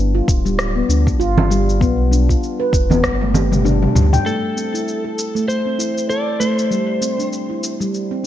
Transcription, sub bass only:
0, 0, Header, 1, 2, 480
1, 0, Start_track
1, 0, Key_signature, 0, "minor"
1, 0, Tempo, 612245
1, 1420, Time_signature, 4, 2, 24, 8
1, 6480, End_track
2, 0, Start_track
2, 0, Title_t, "Sub bass"
2, 0, Program_c, 0, 38
2, 0, Note_on_c, 0, 31, 104
2, 173, Note_off_c, 0, 31, 0
2, 220, Note_on_c, 0, 26, 85
2, 654, Note_off_c, 0, 26, 0
2, 697, Note_on_c, 0, 38, 87
2, 881, Note_off_c, 0, 38, 0
2, 937, Note_on_c, 0, 31, 102
2, 1418, Note_on_c, 0, 35, 115
2, 1430, Note_off_c, 0, 31, 0
2, 1853, Note_off_c, 0, 35, 0
2, 2138, Note_on_c, 0, 29, 86
2, 2377, Note_on_c, 0, 31, 77
2, 2389, Note_off_c, 0, 29, 0
2, 2852, Note_off_c, 0, 31, 0
2, 2857, Note_on_c, 0, 31, 93
2, 3041, Note_off_c, 0, 31, 0
2, 3099, Note_on_c, 0, 38, 97
2, 3282, Note_off_c, 0, 38, 0
2, 6480, End_track
0, 0, End_of_file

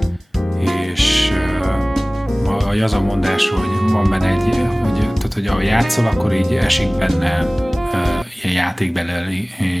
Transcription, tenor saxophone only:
0, 0, Header, 1, 2, 480
1, 0, Start_track
1, 0, Key_signature, -4, "minor"
1, 0, Tempo, 643087
1, 13, Time_signature, 4, 2, 24, 8
1, 6136, End_track
2, 0, Start_track
2, 0, Title_t, "Tenor saxophone"
2, 0, Program_c, 0, 66
2, 500, Note_on_c, 0, 65, 91
2, 607, Note_off_c, 0, 65, 0
2, 731, Note_on_c, 0, 63, 89
2, 1196, Note_on_c, 0, 61, 86
2, 1207, Note_off_c, 0, 63, 0
2, 1695, Note_on_c, 0, 58, 73
2, 1706, Note_off_c, 0, 61, 0
2, 1936, Note_off_c, 0, 58, 0
2, 2437, Note_on_c, 0, 68, 96
2, 2667, Note_on_c, 0, 66, 87
2, 2678, Note_off_c, 0, 68, 0
2, 3135, Note_off_c, 0, 66, 0
2, 3139, Note_on_c, 0, 65, 90
2, 3617, Note_on_c, 0, 61, 73
2, 3628, Note_off_c, 0, 65, 0
2, 3857, Note_off_c, 0, 61, 0
2, 4348, Note_on_c, 0, 63, 90
2, 4565, Note_off_c, 0, 63, 0
2, 4594, Note_on_c, 0, 60, 71
2, 5273, Note_off_c, 0, 60, 0
2, 5315, Note_on_c, 0, 60, 80
2, 5795, Note_on_c, 0, 65, 95
2, 5806, Note_off_c, 0, 60, 0
2, 6136, Note_off_c, 0, 65, 0
2, 6136, End_track
0, 0, End_of_file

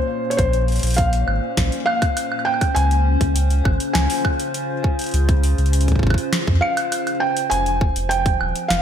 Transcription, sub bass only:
0, 0, Header, 1, 2, 480
1, 0, Start_track
1, 0, Tempo, 594059
1, 312, Time_signature, 4, 2, 24, 8
1, 7120, End_track
2, 0, Start_track
2, 0, Title_t, "Sub bass"
2, 0, Program_c, 0, 38
2, 312, Note_on_c, 0, 34, 99
2, 641, Note_off_c, 0, 34, 0
2, 671, Note_on_c, 0, 34, 91
2, 1001, Note_off_c, 0, 34, 0
2, 1031, Note_on_c, 0, 32, 92
2, 1132, Note_off_c, 0, 32, 0
2, 1272, Note_on_c, 0, 34, 105
2, 1373, Note_off_c, 0, 34, 0
2, 2231, Note_on_c, 0, 37, 101
2, 2561, Note_off_c, 0, 37, 0
2, 2592, Note_on_c, 0, 37, 93
2, 2921, Note_off_c, 0, 37, 0
2, 2952, Note_on_c, 0, 32, 93
2, 3053, Note_off_c, 0, 32, 0
2, 3191, Note_on_c, 0, 37, 106
2, 3292, Note_off_c, 0, 37, 0
2, 4151, Note_on_c, 0, 37, 102
2, 4481, Note_off_c, 0, 37, 0
2, 4510, Note_on_c, 0, 37, 95
2, 4840, Note_off_c, 0, 37, 0
2, 4872, Note_on_c, 0, 32, 91
2, 4973, Note_off_c, 0, 32, 0
2, 5231, Note_on_c, 0, 41, 95
2, 5333, Note_off_c, 0, 41, 0
2, 6071, Note_on_c, 0, 29, 102
2, 6401, Note_off_c, 0, 29, 0
2, 6430, Note_on_c, 0, 29, 90
2, 6761, Note_off_c, 0, 29, 0
2, 6790, Note_on_c, 0, 27, 93
2, 6892, Note_off_c, 0, 27, 0
2, 7031, Note_on_c, 0, 29, 106
2, 7120, Note_off_c, 0, 29, 0
2, 7120, End_track
0, 0, End_of_file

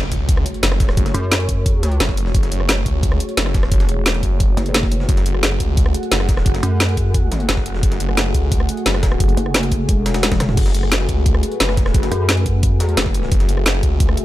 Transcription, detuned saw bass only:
0, 0, Header, 1, 2, 480
1, 0, Start_track
1, 0, Key_signature, 3, "minor"
1, 0, Tempo, 342857
1, 1362, Time_signature, 4, 2, 24, 8
1, 19949, End_track
2, 0, Start_track
2, 0, Title_t, "Detuned saw bass"
2, 0, Program_c, 0, 39
2, 0, Note_on_c, 0, 30, 99
2, 142, Note_off_c, 0, 30, 0
2, 162, Note_on_c, 0, 37, 99
2, 623, Note_off_c, 0, 37, 0
2, 881, Note_on_c, 0, 30, 99
2, 1342, Note_off_c, 0, 30, 0
2, 1363, Note_on_c, 0, 30, 97
2, 1583, Note_off_c, 0, 30, 0
2, 2801, Note_on_c, 0, 30, 101
2, 3263, Note_off_c, 0, 30, 0
2, 3284, Note_on_c, 0, 30, 98
2, 3504, Note_off_c, 0, 30, 0
2, 3522, Note_on_c, 0, 30, 96
2, 3983, Note_off_c, 0, 30, 0
2, 4003, Note_on_c, 0, 37, 101
2, 4463, Note_off_c, 0, 37, 0
2, 4722, Note_on_c, 0, 30, 100
2, 5183, Note_off_c, 0, 30, 0
2, 5202, Note_on_c, 0, 30, 98
2, 5423, Note_off_c, 0, 30, 0
2, 5442, Note_on_c, 0, 28, 99
2, 5903, Note_off_c, 0, 28, 0
2, 5922, Note_on_c, 0, 30, 102
2, 6383, Note_off_c, 0, 30, 0
2, 7122, Note_on_c, 0, 30, 98
2, 7343, Note_off_c, 0, 30, 0
2, 7361, Note_on_c, 0, 30, 99
2, 7823, Note_off_c, 0, 30, 0
2, 7842, Note_on_c, 0, 37, 100
2, 8303, Note_off_c, 0, 37, 0
2, 8562, Note_on_c, 0, 30, 99
2, 9023, Note_off_c, 0, 30, 0
2, 9042, Note_on_c, 0, 30, 101
2, 9263, Note_off_c, 0, 30, 0
2, 10482, Note_on_c, 0, 30, 99
2, 10943, Note_off_c, 0, 30, 0
2, 10963, Note_on_c, 0, 30, 100
2, 11183, Note_off_c, 0, 30, 0
2, 11201, Note_on_c, 0, 30, 97
2, 11663, Note_off_c, 0, 30, 0
2, 11683, Note_on_c, 0, 37, 102
2, 12143, Note_off_c, 0, 37, 0
2, 12402, Note_on_c, 0, 30, 98
2, 12863, Note_off_c, 0, 30, 0
2, 12883, Note_on_c, 0, 30, 96
2, 13103, Note_off_c, 0, 30, 0
2, 14803, Note_on_c, 0, 30, 100
2, 15023, Note_off_c, 0, 30, 0
2, 15041, Note_on_c, 0, 30, 98
2, 15503, Note_off_c, 0, 30, 0
2, 15523, Note_on_c, 0, 37, 104
2, 15984, Note_off_c, 0, 37, 0
2, 16242, Note_on_c, 0, 30, 96
2, 16703, Note_off_c, 0, 30, 0
2, 16723, Note_on_c, 0, 30, 98
2, 16944, Note_off_c, 0, 30, 0
2, 18162, Note_on_c, 0, 30, 98
2, 18623, Note_off_c, 0, 30, 0
2, 18644, Note_on_c, 0, 30, 98
2, 18864, Note_off_c, 0, 30, 0
2, 18881, Note_on_c, 0, 30, 100
2, 19342, Note_off_c, 0, 30, 0
2, 19363, Note_on_c, 0, 37, 99
2, 19823, Note_off_c, 0, 37, 0
2, 19949, End_track
0, 0, End_of_file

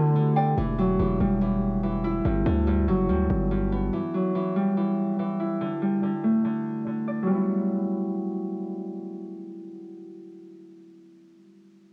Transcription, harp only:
0, 0, Header, 1, 2, 480
1, 0, Start_track
1, 0, Key_signature, 1, "minor"
1, 0, Tempo, 419580
1, 656, Time_signature, 4, 2, 24, 8
1, 13647, End_track
2, 0, Start_track
2, 0, Title_t, "Harp"
2, 0, Program_c, 0, 46
2, 0, Note_on_c, 0, 50, 86
2, 0, Note_on_c, 0, 57, 77
2, 0, Note_on_c, 0, 59, 86
2, 0, Note_on_c, 0, 64, 82
2, 130, Note_off_c, 0, 59, 0
2, 162, Note_off_c, 0, 50, 0
2, 176, Note_on_c, 0, 50, 78
2, 416, Note_on_c, 0, 74, 90
2, 656, Note_on_c, 0, 52, 98
2, 713, Note_off_c, 0, 50, 0
2, 895, Note_on_c, 0, 54, 82
2, 1122, Note_off_c, 0, 52, 0
2, 1135, Note_on_c, 0, 52, 84
2, 1375, Note_on_c, 0, 55, 81
2, 1484, Note_off_c, 0, 64, 0
2, 1602, Note_off_c, 0, 52, 0
2, 1616, Note_on_c, 0, 52, 90
2, 2083, Note_off_c, 0, 52, 0
2, 2096, Note_on_c, 0, 52, 82
2, 2336, Note_on_c, 0, 64, 88
2, 2528, Note_off_c, 0, 74, 0
2, 2575, Note_on_c, 0, 43, 85
2, 2633, Note_off_c, 0, 52, 0
2, 2633, Note_off_c, 0, 54, 0
2, 2633, Note_off_c, 0, 55, 0
2, 2816, Note_on_c, 0, 50, 78
2, 3042, Note_off_c, 0, 43, 0
2, 3055, Note_on_c, 0, 43, 85
2, 3266, Note_off_c, 0, 57, 0
2, 3295, Note_on_c, 0, 54, 88
2, 3522, Note_off_c, 0, 43, 0
2, 3536, Note_on_c, 0, 43, 86
2, 4002, Note_off_c, 0, 43, 0
2, 4016, Note_on_c, 0, 43, 81
2, 4257, Note_on_c, 0, 59, 86
2, 4497, Note_on_c, 0, 52, 88
2, 4553, Note_off_c, 0, 43, 0
2, 4553, Note_off_c, 0, 50, 0
2, 4553, Note_off_c, 0, 54, 0
2, 4738, Note_on_c, 0, 54, 75
2, 4963, Note_off_c, 0, 52, 0
2, 4977, Note_on_c, 0, 52, 88
2, 5216, Note_on_c, 0, 55, 81
2, 5324, Note_off_c, 0, 64, 0
2, 5443, Note_off_c, 0, 52, 0
2, 5457, Note_on_c, 0, 52, 86
2, 5924, Note_off_c, 0, 52, 0
2, 5937, Note_on_c, 0, 52, 83
2, 6176, Note_on_c, 0, 64, 81
2, 6416, Note_on_c, 0, 50, 90
2, 6473, Note_off_c, 0, 52, 0
2, 6473, Note_off_c, 0, 54, 0
2, 6473, Note_off_c, 0, 55, 0
2, 6656, Note_on_c, 0, 55, 75
2, 6883, Note_off_c, 0, 50, 0
2, 6897, Note_on_c, 0, 50, 80
2, 6953, Note_off_c, 0, 55, 0
2, 7137, Note_on_c, 0, 57, 79
2, 7362, Note_off_c, 0, 50, 0
2, 7376, Note_on_c, 0, 50, 83
2, 7810, Note_off_c, 0, 59, 0
2, 7842, Note_off_c, 0, 50, 0
2, 7856, Note_on_c, 0, 50, 73
2, 8096, Note_on_c, 0, 74, 84
2, 8268, Note_on_c, 0, 54, 80
2, 8314, Note_on_c, 0, 55, 75
2, 8360, Note_on_c, 0, 59, 75
2, 8393, Note_off_c, 0, 50, 0
2, 8401, Note_off_c, 0, 64, 0
2, 8405, Note_on_c, 0, 64, 86
2, 10209, Note_off_c, 0, 74, 0
2, 10945, Note_off_c, 0, 57, 0
2, 12874, Note_off_c, 0, 54, 0
2, 12920, Note_off_c, 0, 55, 0
2, 12966, Note_off_c, 0, 59, 0
2, 13011, Note_off_c, 0, 64, 0
2, 13647, End_track
0, 0, End_of_file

